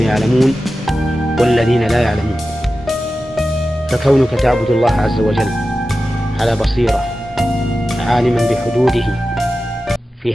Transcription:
Already playing: fingered electric bass B1, felt piano D3 G3 B3 B4
0.16 snare
0.41 snare
0.66 snare
0.88 fingered electric bass D#2, felt piano D#3 G3 A#3 G5, kick, closed hi-hat
1.38 felt piano F5, closed hi-hat
1.89 fingered electric bass D#2, cross-stick, closed hi-hat
2.39 closed hi-hat
2.64 kick
2.87 felt piano D#5, closed hi-hat
3.37 fingered electric bass D#2, felt piano D#5, closed hi-hat
3.89 cross-stick, closed hi-hat
4.37 felt piano C5, kick, closed hi-hat
4.45 felt piano A#4
4.52 felt piano C5
4.87 fingered electric bass G#1, felt piano C3 F3 A#3 G#5, kick, closed hi-hat
5.37 felt piano G5, closed hi-hat
5.89 fingered electric bass G#1, cross-stick, closed hi-hat
6.39 closed hi-hat
6.64 kick
6.87 felt piano F5, kick, closed hi-hat
7.38 fingered electric bass G#1, felt piano C3 F3 A#3 F5, closed hi-hat
7.89 cross-stick, closed hi-hat
8.37 felt piano D5, closed hi-hat
8.87 fingered electric bass A#1, felt piano G5, kick, closed hi-hat
9.37 felt piano F5, closed hi-hat
9.87 fingered electric bass A#1, felt piano D5, cross-stick, closed hi-hat

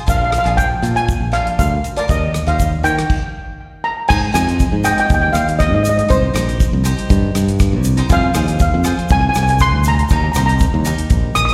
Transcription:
0.06 fingered electric bass A#1, cavaquinho D4 F4 A#4, steel pan F5, kick, closed hi-hat, shaker
0.17 steel pan F5
0.24 steel pan F5
0.31 steel pan F5, cross-stick, closed hi-hat, shaker
0.38 steel pan F5
0.44 fingered electric bass A#1, cavaquinho D4 F4 G#4, steel pan F5, closed hi-hat
0.57 steel pan G5, kick, closed hi-hat, shaker
0.82 fingered electric bass A#2, cavaquinho D4 F4 A#4, closed hi-hat, shaker
0.96 steel pan G#5, closed hi-hat
1.08 kick, closed hi-hat, shaker
1.20 fingered electric bass A#1
1.32 cavaquinho D4 F4 G4, steel pan F5, cross-stick, closed hi-hat
1.47 closed hi-hat
1.59 fingered electric bass D2, steel pan F5, kick, closed hi-hat, shaker
1.84 closed hi-hat, shaker
1.96 cavaquinho D4 F4 A#4, steel pan D5, closed hi-hat
2.08 fingered electric bass D#2, cavaquinho D#4 G4 A#4, steel pan D#5, kick, closed hi-hat, shaker
2.34 cross-stick, closed hi-hat, shaker
2.47 fingered electric bass D#2, cavaquinho D#4 G4 C5, steel pan F5, closed hi-hat
2.60 kick, closed hi-hat, shaker
2.83 fingered electric bass D#3, cavaquinho D#4 G4 C#5, steel pan G5, closed hi-hat, shaker
2.99 cross-stick, closed hi-hat
3.10 kick, crash
3.84 steel pan A#5
4.08 fingered electric bass G#2, cavaquinho D#4 G#4 C5, steel pan G#5, kick, crash, shaker
4.33 fingered electric bass F2, cavaquinho D#4 G#4 C5, steel pan G#5, cross-stick, closed hi-hat, shaker
4.49 closed hi-hat, shaker
4.60 kick, closed hi-hat, shaker
4.72 fingered electric bass G#2
4.84 cavaquinho D#4 G#4 D#5, steel pan G5, cross-stick, closed hi-hat, shaker
4.92 steel pan G5
4.98 steel pan G5, closed hi-hat
5.06 fingered electric bass D#2, steel pan G5, kick, closed hi-hat, shaker
5.14 steel pan G5
5.22 steel pan G5
5.33 fingered electric bass D#2, steel pan F5, cross-stick, closed hi-hat, shaker
5.48 closed hi-hat, shaker
5.59 steel pan D#5, kick, cross-stick, closed hi-hat, shaker
5.67 steel pan D#5
5.73 fingered electric bass G#2, steel pan D#5
5.83 steel pan D#5, closed hi-hat, shaker
5.89 steel pan D#5
5.98 steel pan D#5, closed hi-hat
6.08 fingered electric bass C2, cavaquinho D#4 G4 C5, steel pan C5, kick, closed hi-hat, shaker
6.34 fingered electric bass A#1, cavaquinho D#4 G4 C5, cross-stick, closed hi-hat, shaker
6.49 closed hi-hat, shaker
6.60 kick, closed hi-hat, shaker
6.73 fingered electric bass C2
6.84 cavaquinho D#4 G4 C5, closed hi-hat, shaker
6.99 closed hi-hat
7.10 fingered electric bass G2, kick, closed hi-hat, shaker
7.35 fingered electric bass G2, cross-stick, closed hi-hat, shaker
7.48 closed hi-hat, shaker
7.59 kick, cross-stick, closed hi-hat, shaker
7.73 fingered electric bass C2
7.84 closed hi-hat, shaker
7.97 cavaquinho D#4 G4 C5, closed hi-hat
8.09 fingered electric bass F2, cavaquinho F4 G#4 C5, steel pan F5, kick, closed hi-hat, shaker
8.34 fingered electric bass D#2, cavaquinho F4 G#4 C5, cross-stick, closed hi-hat, shaker
8.48 closed hi-hat, shaker
8.59 steel pan F5, kick, closed hi-hat, shaker
8.74 fingered electric bass F2
8.84 cavaquinho F4 G#4 C5, cross-stick, closed hi-hat, shaker
8.99 closed hi-hat
9.09 fingered electric bass C2, steel pan G#5, kick, closed hi-hat, shaker
9.21 steel pan G#5
9.29 steel pan G#5
9.34 fingered electric bass C2, steel pan G#5, cross-stick, closed hi-hat, shaker
9.43 steel pan G#5
9.47 steel pan G#5, closed hi-hat, shaker
9.59 steel pan C6, kick, cross-stick, closed hi-hat, shaker
9.74 fingered electric bass D2
9.84 closed hi-hat, shaker
9.88 steel pan A#5
9.95 steel pan A#5, closed hi-hat
10.03 steel pan A#5
10.09 fingered electric bass D#2, cavaquinho D#4 G4 A#4, steel pan A#5, kick, closed hi-hat, shaker
10.16 steel pan A#5
10.24 steel pan A#5
10.32 fingered electric bass C2, cavaquinho D#4 G4, steel pan A#5, shaker
10.36 cavaquinho C5, steel pan A#5, cross-stick, closed hi-hat
10.46 steel pan A#5, closed hi-hat, shaker
10.59 kick, closed hi-hat, shaker
10.74 fingered electric bass D#2
10.85 cavaquinho D#4 G4 A#4, closed hi-hat, shaker
10.98 closed hi-hat, shaker
11.10 fingered electric bass A#1, kick, closed hi-hat, shaker
11.35 fingered electric bass A#1, steel pan D#6, cross-stick, closed hi-hat, shaker
11.45 steel pan D#6, closed hi-hat, shaker

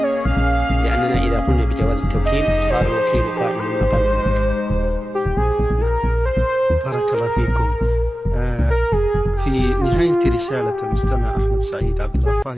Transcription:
Already playing: ambient pad A#3 C#4 G#4
0.03 soft synth lead C#5
0.26 fm bass A#1, soft synth lead F5
0.37 fm bass A#1
0.70 fm bass A#1
1.14 fm bass F1
1.48 fm bass C#2
1.59 fm bass A#1
1.81 fm bass F1, ambient pad F3 D#4 G4
2.03 fm bass F1
2.14 fm bass F1
2.25 soft synth lead D#5
2.48 fm bass F1
2.70 soft synth lead C5
2.81 fm bass F1
3.14 fm bass A#1
3.37 soft synth lead G4
3.59 ambient pad G#3 C5, soft synth lead C5
3.81 fm bass G#1
3.92 fm bass G#1
4.25 fm bass G#1
4.70 fm bass D#1
5.14 soft synth lead G4
5.25 fm bass D#1
5.37 fm bass A#1, soft synth lead G#4
5.59 fm bass A#1
5.70 fm bass A#1
5.81 soft synth lead A#4
6.03 fm bass A#1
6.25 soft synth lead C5
6.37 fm bass A#1
6.70 fm bass D#2
6.92 soft synth lead G#4
7.14 soft synth lead A#4
7.37 fm bass A#1
7.48 fm bass A#1
7.81 fm bass A#1
8.25 fm bass F1
8.59 fm bass C#2
8.70 fm bass A#1, soft synth lead A#4
8.92 fm bass F1, soft synth lead G#4
9.14 fm bass F1
9.25 fm bass F1
9.37 soft synth lead G4
9.59 fm bass F1, soft synth lead G4
9.81 soft synth lead F4
9.92 fm bass F1
10.25 fm bass A#1
10.48 soft synth lead G#4
10.70 soft synth lead G4
10.92 fm bass G#1
11.03 fm bass G#1
11.37 fm bass G#1
11.81 fm bass D#1
12.14 fm bass C2
12.25 fm bass G#1, soft synth lead G#4

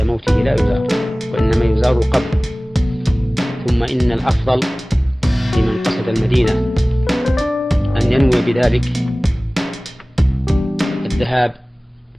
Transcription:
Already playing: upright bass E2
0.27 upright bass A1, tine electric piano C3 F#3 B3 B4, kick, closed hi-hat
0.58 tine electric piano B3 B4, kick, closed hi-hat
0.89 tine electric piano A3 A4, snare, closed hi-hat
1.21 closed hi-hat
1.37 upright bass C2, tine electric piano A3 A4, kick
1.53 kick, closed hi-hat
1.84 closed hi-hat
2.02 closed hi-hat
2.14 snare, closed hi-hat
2.33 kick
2.44 closed hi-hat
2.75 tine electric piano C3 F#3 B3, kick, closed hi-hat
3.06 upright bass A1, kick, closed hi-hat
3.37 snare, closed hi-hat
3.68 kick, closed hi-hat
3.88 closed hi-hat
3.99 tine electric piano C3 F#3 B3, kick, closed hi-hat
4.18 muted upright bass stroke, snare
4.29 upright bass A1, kick, closed hi-hat
4.62 snare, closed hi-hat
4.79 closed hi-hat
4.91 upright bass C2, kick, closed hi-hat
5.23 upright bass A1, tine electric piano C3 F#3 B3, kick, closed hi-hat, crash
5.53 tine electric piano F#3 F#4, kick, closed hi-hat
5.85 snare, closed hi-hat
6.16 upright bass B1, closed hi-hat
6.34 kick, closed hi-hat
6.44 tine electric piano F#3 A3 B3 C4 A4, closed hi-hat
6.77 upright bass B1, kick, closed hi-hat
7.07 tine electric piano B3 B4, snare, closed hi-hat
7.25 tine electric piano C4 C5, kick, closed hi-hat
7.37 tine electric piano D4 D5, closed hi-hat
7.71 upright bass G1, kick, closed hi-hat
8.01 tine electric piano F3 A3 B3, closed hi-hat
8.20 kick
8.32 snare, closed hi-hat
8.63 upright bass B1, closed hi-hat
8.83 closed hi-hat
8.94 tine electric piano F3 A3 B3, closed hi-hat
9.24 upright bass A1, kick, closed hi-hat
9.56 snare, closed hi-hat
9.73 closed hi-hat
9.86 closed hi-hat
10.18 upright bass C2, kick, closed hi-hat
10.47 tine electric piano E3 G3 B3 D4 G4, kick, closed hi-hat
10.79 snare, closed hi-hat
11.10 upright bass D2, closed hi-hat

